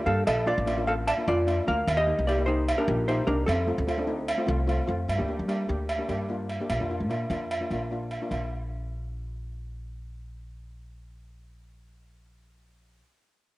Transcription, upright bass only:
0.06 G2
0.27 A#1
0.58 A1
1.28 F2
1.68 D2
1.87 D#2
2.19 C2
2.88 A#1
3.27 C2
3.48 F2
3.78 D2
4.48 C2
4.88 F2
5.08 G2
5.19 D2
5.39 G3
5.69 D2
6.09 G2
6.70 A#1
6.80 F2
7.00 A#2
7.30 F2
7.70 A#1
8.31 A#1

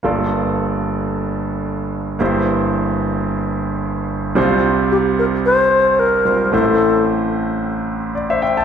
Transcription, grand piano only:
0.03 G1 G2 A#3 F4 A4 D5
2.19 G1 G2 A#3 E4 G4 C5
4.35 C2 C3 G3 C4 E4 C5
4.43 F4
6.25 G3 C4 F4 C5
6.52 A1 A2 A3 C4 E4 C5
8.15 D5
8.30 C5 E5
8.42 E5 G5
8.57 A5

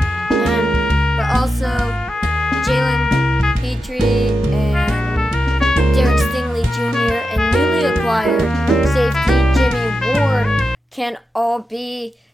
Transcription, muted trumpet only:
Already playing: G#4
0.48 A#4
1.21 G#4
1.64 F4
2.09 G#4
2.69 A#4
3.43 G#4
4.74 F4
4.90 F#4
5.17 A4
5.34 A#4
5.60 C#5
5.79 C5
6.06 D#5
6.21 C#5
6.48 F4
6.66 A#4
6.94 C#5
7.10 C5
7.38 G#4
7.55 A#4
7.83 G#4
7.99 G4
8.15 E4
8.29 C#4
8.43 A#3
8.70 C4
8.85 C#4
9.15 E4
9.29 G4
9.56 A#4
9.73 G#4
10.01 C5
10.18 A#4
10.45 C#5
10.61 C5

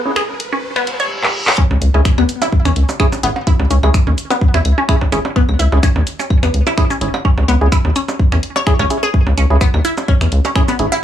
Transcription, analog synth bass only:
1.71 C#2
1.81 C#2
1.94 C#2
2.18 D#2
2.65 E2
2.76 C#2
3.23 G#1
3.60 C#2
3.71 C#2
3.83 C#2
4.07 D#2
4.54 E2
4.65 C#2
5.12 G#1
5.49 C#2
5.59 C#2
5.72 C#2
5.96 D#2
6.43 E2
6.54 C#2
7.01 G#1
7.38 C#2
7.49 C#2
7.61 C#2
7.85 D#2
8.32 E2
8.80 C#2
9.27 C#2
9.38 C#2
9.50 C#2
9.74 D#2
10.21 E2
10.32 C#2
10.79 G#1

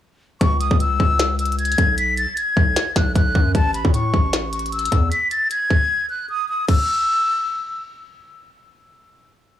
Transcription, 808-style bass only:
0.41 C#2
0.71 C#2
1.00 C#2
1.78 B1
2.57 B1
2.96 B1
3.16 B1
3.35 F#2
3.55 A1
3.85 A2
4.14 A1
4.92 E2

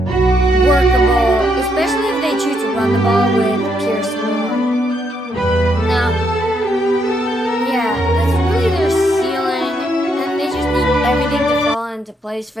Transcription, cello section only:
0.07 F#4
1.40 G4
1.86 A4
2.09 B4
2.32 G4
2.54 A4
2.76 G4
3.63 D4
5.36 B4
5.80 A4
6.65 G4
7.07 A4
7.50 A#4
8.34 F#4
8.76 G4
9.19 F#4
9.61 E4
10.06 F#4
10.52 B4
11.35 D5

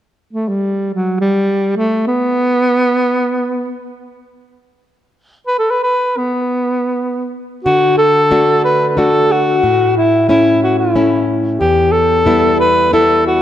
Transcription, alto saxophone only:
0.33 A3
0.49 G3
0.94 F#3
1.21 G3
1.77 A3
2.08 B3
5.47 B4
5.59 A4
5.70 B4
5.83 B4
6.18 B3
7.65 F#4
7.98 A4
8.65 B4
8.89 B4
8.99 A4
9.32 F#4
9.97 E4
10.29 E4
10.63 F#4
10.79 E4
11.60 G4
11.92 A4
12.60 B4
12.93 A4
13.27 F#4

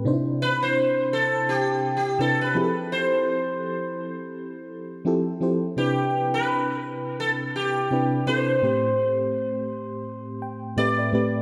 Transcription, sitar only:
0.42 B4
0.62 C5
1.13 A4
1.49 G4
1.97 G4
2.21 A4
2.41 B4
2.92 C5
5.78 G4
6.34 B4
7.20 A4
7.56 G4
8.27 C5
10.78 D5

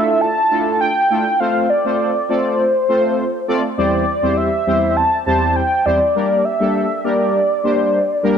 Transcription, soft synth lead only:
Already playing: E5
0.21 A5
0.81 G5
1.10 G5
1.40 F5
1.70 D5
2.29 C5
3.78 D5
4.37 E5
4.97 A5
5.26 A5
5.56 G5
5.86 D5
6.45 E5
7.04 D5

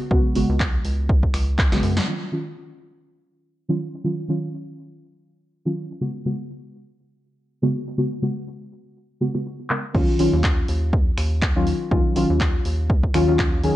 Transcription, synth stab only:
0.11 C#3 G#3 B3 F#4
0.35 C#3 G#3 B3 F#4
1.72 C#3 G#3 B3 F#4
2.07 D#3 F#3 C#4 F4
2.32 D#3 F#3 C#4 F4
3.69 D#3 F#3 C#4 F4
4.04 D#3 F#3 C#4 F4
4.28 D#3 F#3 C#4 F4
5.65 D#3 F#3 C#4 F4
6.01 C#3 G#3 B3 F#4
6.25 C#3 G#3 B3 F#4
7.62 C#3 G#3 B3 F#4
7.98 C#3 G#3 B3 F#4
8.22 C#3 G#3 B3 F#4
9.21 C#3 G#3 B3 F#4
9.34 C#3 G#3 B3 F#4
9.70 C#3 G#3 B3 A#4
9.94 D#3 F#3 C#4 F4
10.19 D#3 F#3 C#4 F4
11.55 D#3 F#3 C#4 F4
11.91 D#3 F#3 C#4 F4
12.15 D#3 F#3 C#4 F4
13.14 D#3 F#3 C#4 F4
13.28 D#3 F#3 C#4 F4
13.63 D#3 F#3 C#4 G#4

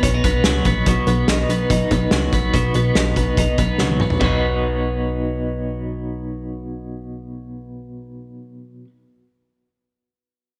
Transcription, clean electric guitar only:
Already playing: B2 F#3 B3
0.03 C#4
0.14 D#4
0.25 B3
0.46 F#3
0.66 B3
0.88 B2
1.08 B3
1.29 D#4
1.50 B3
1.71 D#4
1.91 B3
2.13 F#3
2.34 B3
2.54 B2
2.75 B3
2.96 D#4
3.17 B3
3.38 D#4
3.59 B3
3.80 F#3
4.01 B3
4.20 B2 F#3
4.24 B3 D#4

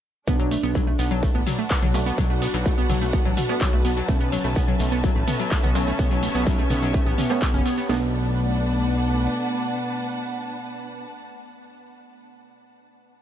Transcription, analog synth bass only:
0.28 B1
0.63 B1
0.99 B1
1.35 A1
1.82 B1
2.18 B1
2.54 B1
2.89 B1
3.25 A1
3.73 B1
4.08 B1
4.44 B1
4.80 B1
5.16 A1
5.63 B1
5.99 B1
6.35 B1
6.70 B1
7.06 A1
7.54 F#1
7.89 B1

